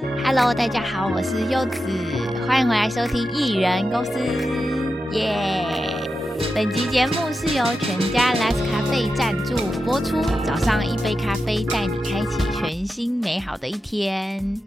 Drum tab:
CC |------------|------------|------------|------------|
HH |------------|------------|------------|------------|
SD |------------|------------|------------|o-o-o-oooooo|
BD |------------|------------|------------|------------|

CC |x-----------|------------|
HH |--x-x-x-x-x-|x-x-x-x-x-x-|
SD |------r-----|------r-----|
BD |o---------o-|o---------o-|